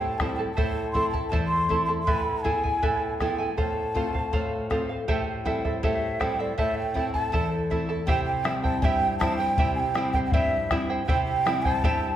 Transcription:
Already playing: A2 E4 G4 A4 C5 G5 A5
0.18 G3 C4 E4 A4 C5 A5, bombo rim, bombo low
0.35 G5
0.39 E4 A4 A5
0.54 E4 A4 C5 E5 A5
0.58 A2, bombo low
0.91 A3 C4 E5 C6
0.95 E4 A4 A5, bombo low
1.10 A5
1.14 E4 A4, bombo low
1.28 E2 C5 A5
1.32 E4 A4 E5 A5, bombo low
1.47 C6
1.69 A3 C4 E4 A4 E5 A5, bombo low
1.85 A5 C6
1.89 E4 A4
2.03 B5
2.07 A2 E4 A4 B4 E5 G#5, bombo low
2.43 B3 E4 G#4 A4 E5 G#5, bombo low
2.64 E4 A4 G#5, bombo low
2.82 A2 E4 A4 B4 E5 G#5, bombo low
3.17 G#3 E4 E5 G5, bombo rim, bombo low
3.21 B3 E4 A4 G#5
3.38 E4 A4 G#5
3.55 A2 A4 C5 F5 A5, bombo low
3.94 A3 C4 F4 A4 C5 F5, bombo low
4.14 C5 F5, bombo low
4.33 A2 A4 C5 F5, bombo low
4.70 A3 C4 F4 A4 C5 F5, bombo rim, bombo low
4.89 C5 F5
5.08 A2 G4 A4 C5 E5 G5, bombo low
5.45 G3 C4 E4 A4 C5 E5 G5, bombo low
5.65 A4 C5 E5, bombo low
5.83 A2 G4 A4 C5 E5 F5 G5, bombo low
6.20 G3 C4 E4 A4 C5 E5 G5, bombo rim, bombo low
6.39 A4 C5 D5 E5
6.57 A2 E4 A4 C5 E5 A5, bombo low
6.77 G5
6.94 A3 C4 E4 A4 E5 A5, bombo low
7.13 E4 A4 A5, bombo low
7.32 E2 E4 A4 C5 E5 A5, bombo low
7.70 A3 C4 E4 A4 E5 A5, bombo low
7.89 E4 A4 A5
8.07 C3 E4 G4 C5 E5 G5, bombo low
8.24 G5
8.44 G3 C4 E4 C5 E5 G5, bombo rim
8.62 E4 C5 G5 A5, bombo low
8.81 G2 E4 G4 C5 E5 G5 G#5, bombo low
9.18 G3 C4 E4 C5 E5 A5, bombo rim, bombo low
9.23 G5
9.37 G5
9.41 E4 C5
9.58 C3 E4 G4 C5 E5 G5, bombo low
9.75 G#5
9.79 G5
9.94 G3 C4 E4 C5 E5 G5, bombo rim
10.12 E4 C5 G5, bombo low
10.25 G5
10.31 G2 E4 G4 C5 E5 F5 G5, bombo low
10.35 E5
10.71 G3 C4 E4 C5 E5 G5, bombo rim, bombo low
10.90 E4 C5 G5
11.06 C3 E4 G4 C5 E5 G5, bombo low
11.24 G5
11.46 G3 C4 E4 C5 E5 G5, bombo rim
11.62 G5 A5, bombo low
11.66 E4 C5
11.84 G2 E4 G4 C5 E5 G5, bombo low

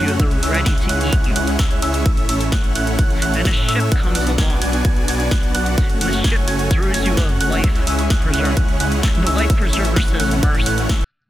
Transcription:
Already playing: F#2 A3 C#4 F#4 C#5 F#5 F#6
0.08 closed hi-hat
0.20 C#2 C#3 G#3 C#4 E4 G#4 C#5 E5 E6, kick, closed hi-hat, ride
0.31 closed hi-hat
0.43 C#2 G#3 C#4 E4 C#5 E5 E6, open hi-hat, ride
0.54 closed hi-hat
0.66 C#2 G#3 C#4 E4 C#5 F#5 F#6, kick, snare, closed hi-hat, ride
0.78 closed hi-hat
0.89 C#2 G#3 C#4 E4 C#5 F#5 F#6, open hi-hat, ride
1.01 closed hi-hat
1.13 C#2 G#3 C#4 E4 C#5 F#5 F#6, kick, closed hi-hat, ride
1.24 closed hi-hat
1.36 C#2 G#3 C#4 E4 C#5 F#5 F#6, open hi-hat, ride
1.47 closed hi-hat
1.59 C#2 G#3 C#4 E4 C#5 E5 E6, kick, snare, closed hi-hat, ride
1.71 closed hi-hat
1.82 C#2 G#3 C#4 E4 C#5 E5 E6, open hi-hat, ride
1.94 closed hi-hat
2.06 A1 A3 C#4 E4 C#5 E5 E6, kick, closed hi-hat, ride
2.17 closed hi-hat
2.29 A1 A3 C#4 E4 C#5 E5 E6, open hi-hat, ride
2.41 closed hi-hat
2.52 A1 A3 C#4 E4 C#5 F#5 F#6, kick, snare, closed hi-hat, ride
2.64 closed hi-hat
2.75 A1 A3 C#4 E4 C#5 F#5 F#6, open hi-hat, ride
2.87 closed hi-hat
2.99 A1 A3 C#4 E4 C#5 F#5 F#6, kick, closed hi-hat, ride
3.10 closed hi-hat
3.22 A1 A3 C#4 E4 C#5 F#5 F#6, open hi-hat, ride
3.34 closed hi-hat
3.45 A2 A3 C#4 E4 C#5 E5 E6, kick, snare, closed hi-hat, ride
3.57 closed hi-hat
3.68 A2 A3 C#4 E4 C#5 E5 E6, open hi-hat, ride
3.80 closed hi-hat
3.92 B1 B3 D4 F#4 D5 F#5 F#6, kick, closed hi-hat, ride
4.04 closed hi-hat
4.15 B1 B3 D4 F#4 D5 F#5 F#6, open hi-hat, ride
4.27 closed hi-hat
4.38 B1 B3 D4 F#4 D5 G#5 G#6, kick, snare, closed hi-hat, ride
4.50 closed hi-hat
4.62 B1 B3 D4 F#4 D5 G#5 G#6, open hi-hat, ride
4.73 closed hi-hat
4.85 B1 B3 D4 F#4 D5 G#5 G#6, kick, closed hi-hat, ride
4.96 closed hi-hat
5.08 B1 B3 D4 F#4 D5 G#5 G#6, open hi-hat, ride
5.20 closed hi-hat
5.31 B1 B3 D4 F#4 D5 F#5 F#6, kick, snare, closed hi-hat, ride
5.43 closed hi-hat
5.54 B1 B3 D4 F#4 D5 F#5 F#6, open hi-hat, ride
5.66 closed hi-hat
5.78 F#1 A3 C#4 F#4 C#5 F#5 F#6, kick, closed hi-hat, ride
5.89 closed hi-hat
6.01 F#1 A3 C#4 F#4 C#5 F#5 F#6, open hi-hat, ride
6.13 closed hi-hat
6.24 F#1 A3 C#4 F#4 C#5 G#5 G#6, kick, snare, closed hi-hat, ride
6.36 closed hi-hat
6.48 F#1 A3 C#4 F#4 C#5 G#5 G#6, open hi-hat, ride
6.59 closed hi-hat
6.71 F#1 A3 C#4 F#4 C#5 G#5 G#6, kick, closed hi-hat, ride
6.82 closed hi-hat
6.94 F#1 A3 C#4 F#4 C#5 G#5 G#6, open hi-hat, ride
7.06 closed hi-hat
7.17 F#2 A3 C#4 F#4 C#5 F#5 F#6, kick, snare, closed hi-hat, ride
7.29 closed hi-hat
7.41 F#1 A3 C#4 F#4 C#5 F#5 F#6, open hi-hat, ride
7.52 closed hi-hat
7.64 C#2 C#3 G#3 C#4 E4 G#4 C#5 E5 E6, kick, closed hi-hat, ride
7.75 closed hi-hat
7.87 C#2 G#3 C#4 E4 C#5 E5 E6, open hi-hat, ride
7.99 closed hi-hat
8.10 C#2 G#3 C#4 E4 C#5 F#5 F#6, kick, snare, closed hi-hat, ride
8.22 closed hi-hat
8.34 C#2 G#3 C#4 E4 C#5 F#5 F#6, open hi-hat, ride
8.45 closed hi-hat
8.57 C#2 G#3 C#4 E4 C#5 F#5 F#6, kick, closed hi-hat, ride
8.69 closed hi-hat
8.80 C#2 G#3 C#4 E4 C#5 F#5 F#6, open hi-hat, ride
8.92 closed hi-hat
9.03 C#2 G#3 C#4 E4 C#5 E5 E6, kick, snare, closed hi-hat, ride
9.15 closed hi-hat
9.27 C#2 G#3 C#4 E4 C#5 E5 E6, open hi-hat, ride
9.38 closed hi-hat
9.50 A1 E3 A3 C#4 E4 C#5 E5 E6, kick, closed hi-hat, ride
9.62 closed hi-hat
9.73 A1 A3 C#4 E4 C#5 E5 E6, open hi-hat, ride
9.85 closed hi-hat
9.96 A1 A3 C#4 E4 C#5 F#5 F#6, kick, snare, closed hi-hat, ride
10.08 closed hi-hat
10.20 A1 A3 C#4 E4 C#5 F#5 F#6, open hi-hat, ride
10.31 closed hi-hat
10.43 A1 A3 C#4 E4 C#5 F#5 F#6, kick, closed hi-hat, ride
10.55 closed hi-hat
10.66 A1 A3 C#4 E4 C#5 F#5 F#6, open hi-hat, ride
10.78 closed hi-hat
10.89 A1 A3 C#4 E4 C#5 E5 E6, kick, snare, closed hi-hat, ride
11.01 closed hi-hat

